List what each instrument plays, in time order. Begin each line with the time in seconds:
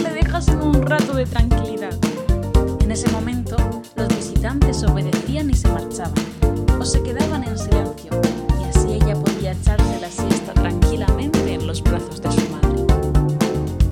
Already playing: analog polysynth A#3 D4 F4 A4
0.10 closed hi-hat
0.22 fingered electric bass C2, kick, open hi-hat
0.36 closed hi-hat
0.47 fingered electric bass D2, analog polysynth C4 D#4 F#4 A4, kick, closed hi-hat
0.61 fingered electric bass D2, closed hi-hat
0.73 fingered electric bass D3, analog polysynth C4 D#4 F#4 C5, kick, closed hi-hat
0.87 closed hi-hat
0.99 snare, clap
1.13 fingered electric bass D2, closed hi-hat
1.25 fingered electric bass F1, open hi-hat
1.39 fingered electric bass F#1, kick, closed hi-hat
1.51 fingered electric bass G1, analog polysynth A#3 D4 F4 A4, kick, closed hi-hat
1.65 closed hi-hat
1.77 closed hi-hat
1.91 fingered electric bass F1, closed hi-hat
2.03 analog polysynth D4 A#4, snare, clap
2.17 analog polysynth C5, closed hi-hat
2.29 fingered electric bass G1, analog polysynth F4 D5, kick, closed hi-hat
2.43 analog polysynth D4 A#4, closed hi-hat
2.54 fingered electric bass F1, analog polysynth C4 D#4 G4 A#4, kick, closed hi-hat
2.68 closed hi-hat
2.80 fingered electric bass F1, kick, closed hi-hat
2.94 closed hi-hat
3.06 fingered electric bass F1, snare, clap
3.20 closed hi-hat
3.32 fingered electric bass F#1, closed hi-hat
3.46 analog polysynth G4 C5, closed hi-hat
3.58 fingered electric bass G1, analog polysynth A#3 D4 F4 A4, kick, closed hi-hat
3.72 closed hi-hat
3.84 closed hi-hat
3.97 fingered electric bass A#1, analog polysynth A#3 D4 F4 A4, closed hi-hat
4.10 snare, clap
4.24 closed hi-hat
4.36 fingered electric bass C2, kick, closed hi-hat
4.50 closed hi-hat
4.61 fingered electric bass D2, analog polysynth C4 D#4 F#4 A4, kick, closed hi-hat
4.75 fingered electric bass D2, closed hi-hat
4.87 fingered electric bass D3, analog polysynth C4 D#4 F#4 A4, kick, closed hi-hat
5.01 closed hi-hat
5.13 snare, clap
5.27 fingered electric bass D2, closed hi-hat
5.39 fingered electric bass F1, closed hi-hat
5.53 fingered electric bass F#1, kick, closed hi-hat
5.65 fingered electric bass G1, analog polysynth A#3 D4 F4 A4, kick, closed hi-hat
5.79 closed hi-hat
5.91 closed hi-hat
6.05 fingered electric bass F1, closed hi-hat
6.17 snare, clap
6.31 closed hi-hat
6.42 fingered electric bass G1, analog polysynth A#3 D4 F4 A4, kick, closed hi-hat
6.56 closed hi-hat
6.68 fingered electric bass F1, analog polysynth C4 D#4 G4 A#4, kick, closed hi-hat
6.82 closed hi-hat
6.94 fingered electric bass F1, kick, closed hi-hat
7.08 closed hi-hat
7.20 fingered electric bass F1, analog polysynth G4 D#5, snare, clap
7.33 analog polysynth A#4 G5, closed hi-hat
7.46 fingered electric bass F#1, analog polysynth A4 F5, closed hi-hat
7.60 analog polysynth G4 D#5, closed hi-hat
7.71 fingered electric bass G1, analog polysynth A#3 D4 F4 A4, kick, closed hi-hat
7.85 closed hi-hat
7.98 closed hi-hat
8.11 fingered electric bass A#1, analog polysynth A#3 D4 F4 C5, closed hi-hat
8.24 analog polysynth A#4 G5, snare, clap
8.38 closed hi-hat
8.49 fingered electric bass C2, analog polysynth D5 A#5, kick, open hi-hat
8.63 analog polysynth A#4 G5, closed hi-hat
8.75 fingered electric bass D2, analog polysynth C4 D#4 F#4 A4, kick, closed hi-hat
8.88 fingered electric bass D2, closed hi-hat
9.00 fingered electric bass D3, analog polysynth C4 D#4 F#4 A4, kick, closed hi-hat
9.15 closed hi-hat
9.27 snare, clap
9.40 fingered electric bass D2, closed hi-hat
9.53 fingered electric bass F1, open hi-hat
9.67 fingered electric bass F#1, kick, closed hi-hat
9.78 fingered electric bass G1, analog synth pad G3 F4 A#4, analog polysynth A#3 D4 F4 A4, kick, crash
9.93 closed hi-hat
10.05 closed hi-hat
10.18 fingered electric bass F1, analog polysynth A#3 D4 F4 A4, closed hi-hat
10.31 snare, clap
10.45 closed hi-hat
10.56 fingered electric bass G1, analog polysynth A#3 D4 F4 G4, kick, closed hi-hat
10.70 closed hi-hat
10.82 fingered electric bass F1, analog synth pad F3 D#4 G4 A#4, analog polysynth C4 D#4 G4 A#4, kick, closed hi-hat
10.96 closed hi-hat
11.08 fingered electric bass F1, analog polysynth C4 D#4 G4 A4, kick, closed hi-hat
11.22 closed hi-hat
11.33 fingered electric bass F1, analog polysynth C4 D#4 G4 A#4, snare, clap
11.47 closed hi-hat
11.60 fingered electric bass F#1, closed hi-hat
11.74 closed hi-hat
11.85 fingered electric bass G1, analog synth pad G3 F4, analog polysynth A#3 D4 F4 A4, kick, closed hi-hat
11.99 closed hi-hat
12.11 closed hi-hat
12.25 fingered electric bass A#1, analog polysynth A#3 D4 F4 A4, closed hi-hat
12.38 snare, clap
12.51 closed hi-hat
12.63 fingered electric bass C2, analog polysynth A#3 D4 F4 G4, kick, closed hi-hat
12.77 closed hi-hat
12.89 fingered electric bass D2, analog synth pad D3 C4 D#4 F#4, analog polysynth C4 D#4 F#4 A4, kick, closed hi-hat
13.03 fingered electric bass D2, closed hi-hat
13.14 fingered electric bass D3, analog polysynth C4 D#4 F#4 A4, kick, closed hi-hat
13.29 closed hi-hat
13.41 analog polysynth C4 D#4 F#4 A4, snare, clap
13.55 fingered electric bass D2, closed hi-hat
13.67 fingered electric bass F1, closed hi-hat
13.80 fingered electric bass F#1, kick, closed hi-hat